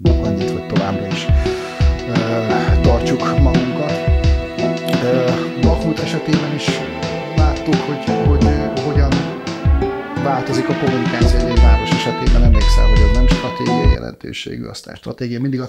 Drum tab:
HH |oxo-o-o-o-oxo-o-|o-o-o-o-o-oxo-o-|oxo-o-o-o-oxo-o-|o-o-o-o---------|
SD |----o-o-----o---|----o-------ooo-|----o-o-----o---|----o--------ooo|
BD |o------o--o----o|o--o---oo-------|o---------o----o|o--o---o--------|

HH |oxo-o-o-o-oxo-o-|
SD |----o-o-----o---|
BD |o------o--o----o|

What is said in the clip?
annyit, hogy továbbra is uh, tartsuk magunkat. Bakhmut esetében is láttuk, hogy, hogy hogyan változik a kommunikáció egy-egy város esetében, emlékszel, hogy az nem stratégiai jelentőségű, aztán stratégia, mindig,